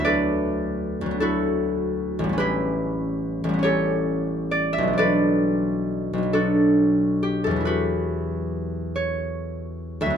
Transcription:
<<
  \new Staff \with { instrumentName = "Harp" } { \time 6/8 \key e \dorian \tempo 4. = 47 <cis'' d''>4. a'4. | b'4. cis''4 d''16 e''16 | d''4. a'4 g'16 a'16 | b'4. cis''4~ cis''16 e''16 | }
  \new Staff \with { instrumentName = "Harp" } { \time 6/8 \key e \dorian <d, fis b e' fis' a' b'>4. <d, fis b e' fis'>4. | <a,, g b cis' e' g'>4. <a,, g b cis' g' a'>4. | <b,, fis b d' a' b'>4. <b,, fis b d' fis'>4. | <e, fis b e' fis' g'>2. | }
>>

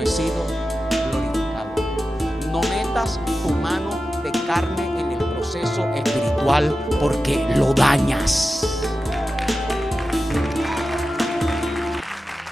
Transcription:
<<
  \new Staff \with { instrumentName = "Soft synth lead" } { \time 4/4 \key a \minor \tempo 4 = 140 r4 e''2 r4 | r4 g''2. | r4 f''2 r4 | r4 e''4 d''4 r4 |
r4 e''2 r4 | r4 g''2. | r4 f''2 r4 | }
  \new Staff \with { instrumentName = "Nylon-string guitar" } { \time 4/4 \key a \minor a'8 d'8 e'4 e'8 d'8 e'4 | a'8 g'8 e'4 a'8 g'8 f'8 e'8 | d'8 e'8 f'4 f'8 e'8 f'4 | a'8 g'8 f'4 a'8. g'16 f'8 a'8 |
a'8 d'8 e'4 e'8 d'8 e'4 | a'8 g'8 e'4 a'8 g'8 f'8 e'8 | d'8 e'8 f'4 f'8 e'8 f'4 | }
  \new Staff \with { instrumentName = "Harmonium" } { \time 4/4 \key a \minor <a c' e'>1~ | <a c' e'>1 | <d d' f' a'>1~ | <d d' f' a'>1 |
<a c' e'>1~ | <a c' e'>1 | <d d' f' a'>1 | }
  \new Staff \with { instrumentName = "Felt piano" } { \time 4/4 \key a \minor <a e' c''>1~ | <a e' c''>1 | <d a f'>1~ | <d a f'>1 |
<a e' c''>1~ | <a e' c''>1 | <d a f'>1 | }
  \new Staff \with { instrumentName = "808-style bass" } { \clef bass \time 4/4 \key a \minor a,,2~ a,,8 a,,8 g,,16 a,,16 r8 | a,,4 a,,2 a,,4 | d,4. r4 d,4. | d,8 r8 a,4. d,8 d,4 |
a,,2~ a,,8 a,,8 g,,16 a,,16 r8 | a,,4 a,,2 a,,4 | d,4. r4 d,4. | }
  \new DrumStaff \with { instrumentName = "Drums" } \drummode { \time 4/4 <cymc hh>8 hh8 hh8 hh8 <hh sn>8 hh8 hh4 | hh8 hh8 hh8 hh8 <hh sn>8 hh8 hh8 hho8 | hh8 hh8 hh8 hh8 <hh sn>8 hh8 hh4 | r4 r4 sn4 r4 |
hh8 hh8 hh8 hh8 <hh sn>8 hh8 hh4 | hh8 hh8 hh8 hh8 <hh sn>8 hh8 hh8 hho8 | hh8 hh8 hh8 hh8 <hh sn>8 hh8 hh4 | }
>>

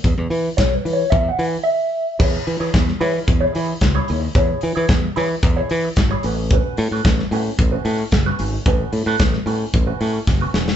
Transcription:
<<
  \new Staff \with { instrumentName = "Clean electric guitar" } { \time 4/4 \key e \major \tempo 4 = 111 r4 \tuplet 3/2 { cis''8 b'8 cis''8 e''8 fis''8 gis''8 } e''4 | <e' gis' cis''>8 r16 <e' gis' cis''>16 r8 <e' gis' cis''>16 r8 <e' gis' cis''>16 <e' gis' cis''>16 r8 <e' gis' cis''>16 <e' gis' cis''>16 r16 | <e' gis' cis''>8 r16 <e' gis' cis''>16 r8 <e' gis' cis''>16 r8 <e' gis' cis''>16 r8. <e' gis' cis''>16 <cis' fis' b'>16 r16 | <cis' fis' b'>8 r16 <cis' fis' b'>16 r8 <cis' fis' b'>16 r8 <cis' fis' b'>16 <cis' fis' b'>16 r8 <cis' fis' b'>16 <cis' fis' b'>16 r16 |
<cis' fis' b'>8 r16 <cis' fis' b'>16 r8 <cis' fis' b'>16 r8 <cis' fis' b'>16 <cis' fis' b'>16 r8 <cis' fis' b'>16 <cis' fis' b'>16 r16 | }
  \new Staff \with { instrumentName = "Fingered electric bass" } { \clef bass \time 4/4 \key e \major e,16 e,16 e8 b,,8 e8 e,8 e8 r4 | e,8 e16 e16 e,8 e8 e,8 e8 cis,8 dis,8 | e,8 e16 e16 e,8 e8 e,8 e8 gis,,8 a,,8~ | a,,8 a,16 a,16 a,,8 a,8 a,,8 a,8 fis,,8 gis,,8 |
a,,8 a,16 a,16 a,,8 a,8 a,,8 a,8 fis,,8 e,,8 | }
  \new DrumStaff \with { instrumentName = "Drums" } \drummode { \time 4/4 <hh bd>8 hho8 <hh bd sn>8 hho8 <hh bd>8 hho8 r4 | <cymc bd>8 hho8 <hh bd sn>16 sn16 hho8 <hh bd>8 hho8 <hh bd sn>8 hho8 | <hh bd>8 hho8 <hh bd sn>8 hho8 <hh bd>8 hho8 <hh bd sn>8 hho8 | <hh bd>8 hho8 <hh bd sn>16 sn16 hho8 <hh bd>8 hho8 <hh bd sn>8 hho8 |
<hh bd>8 hho8 <hh bd sn>16 sn16 hho8 <hh bd>8 hho8 <bd sn>8 sn16 sn16 | }
>>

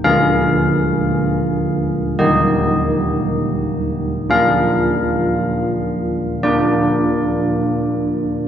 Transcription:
\new Staff \with { instrumentName = "Church bells" } { \time 4/4 \key bes \mixolydian \tempo 4 = 56 << { f''2 ees''4. r8 | f''2 d''2 | } \\ { <d bes aes'>2 <ees bes g'>2 | <bes d' f'>2 <bes d' f'>2 | } >> }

